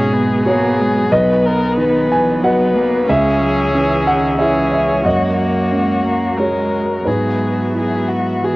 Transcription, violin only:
Already playing: G#4
0.46 G#4
1.12 B4
1.45 A#4
1.78 B4
2.44 B4
3.09 G#4
4.39 G#4
5.04 F#4
5.37 F#4
6.38 A#4
7.07 G#4
7.76 G#4
8.09 F#4
8.44 G#4

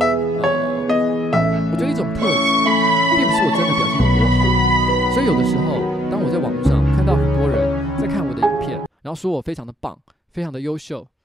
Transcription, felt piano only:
Already playing: E3 B3 G#4
0.00 B4
0.44 G#4
0.88 B3
1.33 A3
1.77 E4
2.22 C#5
2.66 A3
3.11 E4
3.55 C#5
3.99 B3
4.44 F#4
4.88 B4
5.32 B3
5.76 F#4
6.21 B4
6.65 C#4
7.10 G#4
7.54 C#5
7.98 C#4
8.42 G#4 G#5

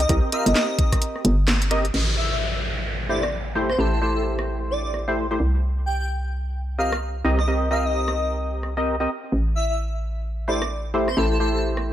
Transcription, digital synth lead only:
0.00 D#5
0.32 F5
0.46 D#5
2.17 E5
2.31 E5
3.09 D5
3.69 C5
3.79 A4
3.92 A4
4.02 A4
4.15 A4
4.71 D5
4.85 D5
5.86 G5
6.00 G5
6.79 F5
7.38 D#5
7.71 F5
7.85 D#5
9.56 E5
9.70 E5
10.48 D5
11.08 C5
11.17 A4
11.31 A4
11.40 A4
11.54 A4

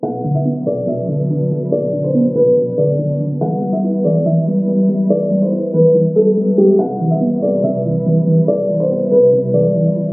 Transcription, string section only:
0.03 F#3 B3 D4 B4
3.41 G3 E4 B4
6.79 C3 E4 B4

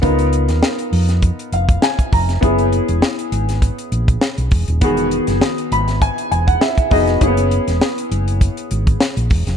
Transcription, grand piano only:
0.02 B3 D#4 F4 A#4
1.53 F5
1.83 G#5
2.13 A#5
2.41 B3 C#4 E4 G#4
4.81 D#3 B3 F#4 G#4
5.72 B5
6.02 G#5
6.31 G#5
6.47 F#5
6.61 E5
6.91 B3 D#4 F#4 G#4 D#5
7.21 A#3 C#4 E4 G#4
7.27 B3

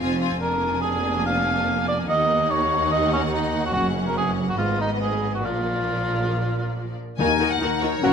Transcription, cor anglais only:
0.42 A#4
0.82 G#4
1.26 F5
1.88 D5
2.09 D#5
2.51 C#5
2.92 D#5
3.13 C#4
3.33 D#4
3.65 F#4
3.73 F#4
4.07 A#4
4.17 G#4
4.49 F#4
4.58 F4
4.81 D#4
5.01 G#4
5.35 F#4
5.45 F4
7.20 A#4
8.04 A#4

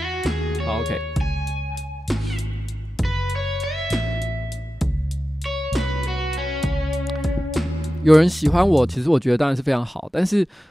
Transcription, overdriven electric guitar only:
Already playing: F#4
0.28 G#4
0.60 C#5
1.21 G#5
3.05 B4
3.36 C#5
3.64 E5
4.86 C#5
5.46 C#5
5.77 B4
6.08 F#4
6.38 C#4

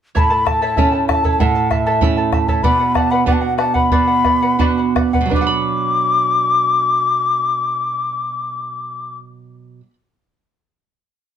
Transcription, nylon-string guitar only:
0.15 A2
0.78 A3 C#4 E4
1.40 A2
2.01 A3 C#4 E4
2.64 B2
3.26 B3 D4 F#4
3.92 B2
4.59 B3 D4 F#4
5.21 B2
5.26 F#3
5.31 D4
5.36 B4
5.41 F#5
5.47 B5

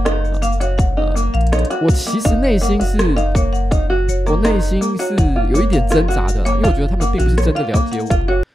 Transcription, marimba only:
0.42 F5
0.61 C#5
0.78 F#5
1.34 F5
1.53 C#5
1.71 F#5
2.25 F5
2.45 C#5
2.63 F#5
3.17 F5
3.36 C#5
3.53 F#5
4.09 C#5
4.27 A#5
4.46 A#5
5.00 C#5
5.18 F#5
5.55 C#5
5.73 F5
6.08 F#5
6.45 C#5
6.64 F5
7.01 F#5
7.37 C#5
7.56 F5
7.92 F#5
8.28 C#5

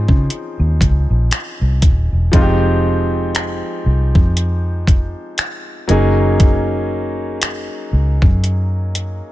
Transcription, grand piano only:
Already playing: F3 C4 C#4 D#4 G#4
2.32 F3 G#3 C4 D#4 F4
2.42 G4
5.87 F#3 A#3 C#4 D#4 G#4

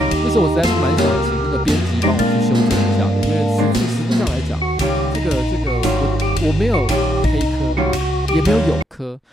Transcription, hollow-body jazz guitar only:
0.97 D#3 G3 C#4 F4
2.03 G#3 C4 D4
2.71 G#3 C4 D4
3.58 G#3 C4 D4
4.81 D#3 G3 C#4 F4
5.83 D#3 G3 C#4 F4
6.89 D#3 G3 C#4 F4
7.77 D#3 G3 C#4 F4
8.46 D#3 G3 C#4 F4

